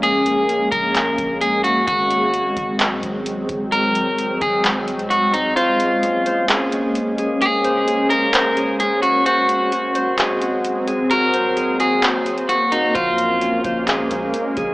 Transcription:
<<
  \new Staff \with { instrumentName = "Harp" } { \time 4/4 \key bes \minor \tempo 4 = 130 r1 | r1 | r1 | c''4 des'8 c''8 aes'8 des'4 aes'8 |
des'8 c''8 aes'8 des'8 c''8 aes'8 des'4 | c''4 ges'8 c''8 aes'8 ges'4 aes'8 | ges'8 c''8 aes'8 ges'8 c''8 aes'8 ges'4 | c''4 des'8 c''8 aes'8 des'4 aes'8 | }
  \new Staff \with { instrumentName = "Clean electric guitar" } { \time 4/4 \key bes \minor aes'4. bes'4. aes'8 ges'8 | ges'2 r2 | bes'4. aes'8 r4 ges'8 ees'8 | f'2 r2 |
aes'4. bes'4. aes'8 ges'8 | ges'2 r2 | bes'4. aes'8 r4 ges'8 ees'8 | f'2 r2 | }
  \new Staff \with { instrumentName = "Ambient pad" } { \time 4/4 \key bes \minor << { <aes bes des'>1 | <ges c'>1~ | <ges c'>1 | des'1~ |
des'1 | <ges c'>1~ | <ges c'>1 | <aes des'>1 | } \\ { r1 | r1 | r1 | bes1~ |
bes1 | aes1 | bes1~ | bes1 | } >> }
  \new Staff \with { instrumentName = "808-style bass" } { \clef bass \time 4/4 \key bes \minor bes,,4. bes,,4 bes,,4. | aes,,4. aes,,8. c,16 aes,,4 aes,,8~ | aes,,4. aes,,4~ aes,,16 c,4~ c,16 | r1 |
r1 | r1 | r1 | bes,,4. bes,,4 bes,,8 r8 bes,,8 | }
  \new DrumStaff \with { instrumentName = "Drums" } \drummode { \time 4/4 hh8 hh8 hh8 <hh bd>8 <hc hh>8 <hh bd>8 hh8 hh8 | <hh bd>8 hh8 hh8 <hh bd>8 <hc hh>8 hh8 hh8 <hh bd>8 | hh8 hh8 hh8 <hh bd>8 <hc hh>8 hh16 hh16 hh8 hh8 | hh8 hh8 hh8 hh8 <hc hh>8 hh8 hh8 hh8 |
hh8 hh8 hh8 hh8 <hc hh>8 hh8 hh8 hh8 | hh8 hh8 hh8 hh8 <hc hh>8 hh8 hh8 hh8 | hh8 hh8 hh8 hh8 <hc hh>8 hh16 hh16 hh8 hh8 | <hh bd>8 hh8 hh8 <hh bd>8 <hc hh>8 hh8 hh8 <hh bd>8 | }
>>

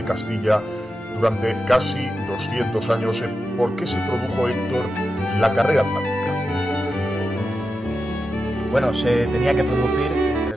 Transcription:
<<
  \new Staff \with { instrumentName = "Violin" } { \time 3/4 \key g \dorian \tempo 4 = 139 f''4 c''4 f''4 | g''2 a''4 | g''8 e''8 d''4 r4 | \key d \major fis''4 e''8 d''8 fis''8 a''8 |
g''4 g''8 b''8 a''8 g''8 | fis''4 d''4 cis''4 | cis''4 d''4 r4 | fis''4 e''4 d''4 | }
  \new Staff \with { instrumentName = "Cello" } { \time 3/4 \key g \dorian c'4 f'2 | e'4 d'4 e'4 | d'4 f'4 g'4 | \key d \major a'4 b'4 a'4 |
g'4 b'2 | a'4 g'4 e'4 | fis'4 a'8 g'8 d'4 | fis'4 g'4 fis'8 e'8 | }
  \new Staff \with { instrumentName = "Grand piano" } { \time 3/4 \key g \dorian a,8 f8 a8 f'8 f8 a8 | g,8 bes8 d8 d'8 bes8 d8 | bes,8 g8 bes8 d'8 g8 bes8 | \key d \major fis,8 a8 fis8 d'8 a8 fis8 |
g,8 b8 d8 d'8 b8 d8 | fis,8 <d' d''>8 g,8 <e' b'>8 a,8 <e' a'>8 | d,8 fis8 a,8 fis'8 fis8 a,8 | d,8 d'8 a'8 a8 d'8 a8 | }
>>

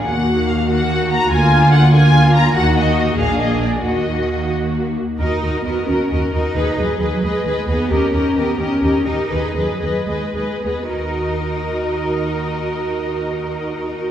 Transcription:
<<
  \new Staff \with { instrumentName = "Violin section" } { \time 6/8 \key ees \minor \tempo 4. = 89 ges''4 f''8 ges''4 bes''8 | aes''4 ges''8 aes''4 bes''8 | ges''8 ees''4 f''8 ees''8 d''8 | ees''4. r4. |
ees''8 ees''8 ees''8 ees''8 ees''8 ees''8 | ees''8 ees''8 ees''8 ees''8 ees''8 ees''8 | ees''8 ees''8 ees''8 ees''8 ees''8 ees''8 | ees''8 ees''8 ees''8 ees''8 ees''8 ees''8 |
ees''2.~ | ees''2. | }
  \new Staff \with { instrumentName = "Violin section" } { \time 6/8 \key ees \minor r4. ges'4. | f'4. f'4. | ges'4. aes'4. | ges'2~ ges'16 r8. |
bes'8 bes'8 bes'8 bes'8 bes'8 bes'8 | ces''8 ces''8 ces''8 ces''8 ces''8 ces''8 | bes'8 bes'8 bes'8 bes'8 bes'8 bes'8 | ces''8 ces''8 ces''8 ces''8 ces''8 ces''8 |
bes'2.~ | bes'2. | }
  \new Staff \with { instrumentName = "Viola section" } { \time 6/8 \key ees \minor << { bes4. bes4. | bes4. bes4. | bes4. bes4. | bes2~ bes8 r8 |
ges'8 ges'8 ges'8 ges'8 ges'8 ges'8 | aes'8 aes'8 aes'8 aes'8 aes'8 aes'8 | g'8 g'8 g'8 g'8 g'8 g'8 | aes'8 aes'8 aes'8 aes'8 aes'8 aes'8 |
ges'2.~ | ges'2. | } \\ { ges'4. ges'4. | f'4. f'4. | ges'8. ees'8. d'4. | ges'2~ ges'8 r8 |
r2. | r2. | r2. | r2. |
r2. | r2. | } >> }
  \new Staff \with { instrumentName = "Cello section" } { \time 6/8 \key ees \minor ees2. | d2. | ees4. bes,4. | ees2~ ees8 r8 |
ees'4 ces'8 des'4 ees'8~ | ees'8 ges4 aes4 ces'8 | des'4 ces'8 des'4 ees'8~ | ees'8 ges4 aes4 ces'8 |
ees'2.~ | ees'2. | }
  \new Staff \with { instrumentName = "Double bass section" } { \clef bass \time 6/8 \key ees \minor ees,2. | d,2. | ees,4. bes,,4. | ees,2~ ees,8 r8 |
ees,8 ees,8 ees,8 ees,8 ees,8 ees,8 | ees,8 ees,8 ees,8 ees,8 ees,8 ees,8 | ees,8 ees,8 ees,8 ees,8 ees,8 ees,8 | ees,8 ees,8 ees,8 ees,8 ees,8 ees,8 |
ees,2.~ | ees,2. | }
>>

